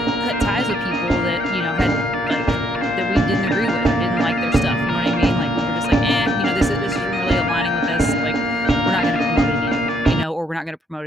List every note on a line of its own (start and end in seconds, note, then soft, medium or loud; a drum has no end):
0.00 10.23 A#2 medium
0.00 10.23 A#3 medium
0.00 0.33 A#4 medium
0.07 snare medium
0.24 snare soft
0.33 0.40 C5 medium
0.40 0.70 A#4 medium
0.40 concert bass drum soft
0.40 snare medium
0.58 snare medium
0.70 0.75 F5 medium
0.75 0.91 D5 medium
0.91 1.08 D#5 medium
0.91 snare medium
1.08 1.40 F5 medium
1.08 concert bass drum soft
1.08 snare medium
1.40 1.61 F5 medium
1.40 1.44 G5 medium
1.45 snare medium
1.61 1.78 G5 medium
1.78 2.14 F5 medium
1.78 concert bass drum medium
1.78 snare medium
2.14 2.27 D5 medium
2.27 2.48 C5 medium
2.27 2.31 F5 medium
2.27 snare medium
2.48 2.75 A#4 medium
2.48 concert bass drum medium
2.48 snare medium
2.75 2.81 D5 medium
2.81 3.16 C5 medium
2.81 snare medium
3.00 snare soft
3.16 3.48 D5 medium
3.16 concert bass drum medium
3.16 snare medium
3.34 snare medium
3.48 3.52 A#5 loud
3.48 snare medium
3.52 3.64 G5 loud
3.64 3.68 A#5 medium
3.64 snare medium
3.68 3.86 F5 medium
3.85 4.17 D5 medium
3.85 concert bass drum medium
3.85 snare loud
4.17 4.32 D5 medium
4.17 4.21 F5 medium
4.17 snare medium
4.32 4.38 F5 medium
4.38 4.52 D#5 medium
4.52 4.72 D#5 loud
4.52 4.56 F5 loud
4.52 concert bass drum medium
4.52 snare loud
4.72 4.89 D5 medium
4.89 5.14 A#4 medium
5.06 snare medium
5.14 5.25 C5 medium
5.14 5.17 D5 medium
5.23 5.85 A#4 medium
5.23 concert bass drum medium
5.23 snare loud
5.40 snare soft
5.57 snare medium
5.75 snare soft
5.85 5.93 D#5 medium
5.92 6.26 D5 loud
5.92 concert bass drum medium
5.92 snare loud
6.09 snare medium
6.26 6.44 G5 loud
6.26 snare medium
6.44 6.62 F5 medium
6.44 snare medium
6.61 6.92 D5 medium
6.61 concert bass drum medium
6.61 snare loud
6.92 7.13 D5 medium
6.92 6.96 F5 medium
6.92 snare medium
7.13 7.30 D#5 loud
7.30 7.48 F5 loud
7.30 concert bass drum medium
7.30 snare medium
7.48 7.62 G#5 loud
7.62 7.88 G5 loud
7.62 7.66 A#5 loud
7.83 snare medium
7.88 7.92 A#5 medium
7.92 7.99 G5 medium
7.99 8.65 F5 medium
7.99 concert bass drum medium
7.99 snare medium
8.17 snare soft
8.34 snare medium
8.65 8.99 A#4 loud
8.65 8.69 G5 loud
8.65 concert bass drum medium
8.65 snare loud
8.86 snare medium
8.99 9.03 F5 loud
9.03 9.16 D5 loud
9.03 snare medium
9.16 9.37 D#5 medium
9.16 9.19 F5 medium
9.20 snare medium
9.37 9.68 F5 medium
9.37 concert bass drum medium
9.37 snare loud
9.55 snare soft
9.68 9.89 F5 medium
9.68 9.71 G5 medium
9.68 snare medium
9.89 10.06 D5 loud
9.89 snare soft
10.06 10.23 A#4 medium
10.06 concert bass drum medium
10.06 snare loud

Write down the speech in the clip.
cut ties with people that, you know, had like that we didn't agree with or didn't like their stuff. You know what I mean? Like, we were just like, eh, you know, this, this isn't really aligning with us. Like, we're not going to promote it anymore, you know, or we're not going to promote